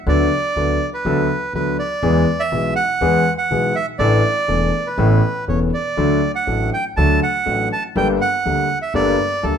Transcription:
0.06 D2 D3 F#3 B3 D4 A4 D5
0.56 D2 D3 F#3 B3 D4 A4
0.94 B4
1.05 D2 D3 F#3 B3 D4 A4
1.53 D2 D3 F#3 B3 D4 A4 B4
1.79 D5
2.03 E2 E3 G#3 B3 G#4
2.40 E5
2.52 B1 B2 E3 G#3 B3 G#4
2.76 F#5
3.01 E2 E3 G#3 B3 G#4
3.38 F#5
3.51 B1 B2 E3 G#3 B3 G#4
3.75 E5
3.99 A1 A2 E3 A3 D4 A4 D5
4.48 E1 E2 E3 A3 D4 A4
4.87 B4
4.98 A1 A2 E3 B3 C#4 A4
5.48 E1 E2 E3 B3 C#4 A4 C#5
5.74 D5
5.97 D2 D3 F#3 A3 D4 A4
6.35 F#5
6.47 A1 A2 F#3 A3 D4 A4
6.73 G5
6.97 D2 D3 F#3 A3 D4 A4 A5
7.23 F#5
7.46 A1 A2 F#3 A3 D4 A4
7.73 A5
7.96 G1 G2 G3 A#3 D4 A4 G5
8.21 F#5
8.45 D2 D3 G3 A#3 D4 A4
8.82 E5
8.94 G1 G2 G3 A#3 D4 A4 D5
9.43 D2 D3 G3 A#3 D4 A4

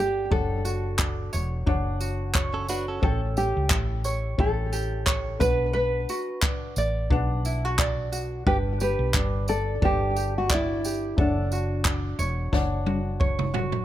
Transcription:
Already playing: G1 D4 G4 B4 D5
0.00 G4
0.30 F#1 D4 A4 C#5 F#5, kick
0.65 F#4, tambourine
0.99 D4, kick, clap
1.33 E1 C#5, tambourine
1.66 F#1 D4 C#5 F#5, kick
2.00 F#4, tambourine
2.35 C#5, kick, clap
2.54 C#4 A4
2.69 D4 F#4 B4, tambourine
2.88 C#4 A4
3.02 A1 C#4 A4 G5, kick
3.37 G4, tambourine
3.57 C#2
3.70 A1 E4, kick, clap
4.04 C#5, tambourine
4.38 A1 C#4 E4 A4 G5, kick
4.73 G4, tambourine
5.06 C#5, kick, clap
5.39 B1 D4 B4 F#5, kick, tambourine
5.73 B4
6.09 F#4, tambourine
6.42 D4, kick, clap
6.76 A1 D5, tambourine
7.10 B1 D4 B4 F#5, kick
7.45 E4, tambourine
7.65 F#4
7.79 D5, kick, clap
8.12 F#4, tambourine
8.46 G1 D4 G4 B4 G5, kick
8.80 G4 B4, tambourine
8.99 B1
9.14 G1 D4, kick, clap
9.48 A4 D5, tambourine
9.82 G1 D4 G4 B4 G5, kick
10.16 G4, tambourine
10.38 F#4
10.50 D5, kick, clap
10.54 E4
10.84 G4, tambourine
11.17 F#1 D4 A4 C#5 F#5, kick
11.21 D4
11.52 F#4, tambourine
11.85 D4, kick, clap
12.19 E1 C#5, tambourine
12.52 F#1 D4 C#5 F#5, kick, snare
12.86 F#4, high tom
13.20 C#5, kick
13.39 mid tom
13.54 F#4, floor tom
13.72 floor tom

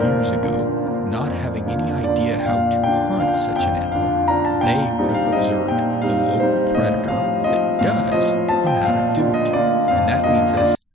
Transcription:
0.00 A#2 A#4
0.43 D3 A#3 F4
0.86 D3 A#3 F4
1.27 F2
1.66 D3 A#3 F4
2.04 D3 A#3 F4 D5
2.40 G5
2.46 A#2 F5
2.84 D3 D4 F4 G5
3.20 D3 D4 F4 F5
3.28 G5
3.34 F5
3.56 F2 G5
3.92 D3 D4 F4 F5
4.28 D3 D4 F4 A#5
4.45 A5
4.61 A#2 G5
4.99 G3 C4 D#4
5.14 F5
5.32 G3 C4 D#4 D#5
5.68 A#2 G5
6.02 G3 C4 D#4 F5
6.40 G3 C4 D#4 C5
6.75 A2 D#5
7.08 F3 C4 F4 F5
7.44 F3 C4 F4 D#5
7.79 A2 F5
8.12 F3 C4 F4 D#5
8.49 F3 C4 F4 A5
8.67 G5
8.85 A#2 F5
9.19 D3 A#3 F4
9.34 D#5
9.53 D3 A#3 F4 D5
9.88 F2 F5
10.24 D3 A#3 F4 D#5
10.57 D3 A#3 F4 D5

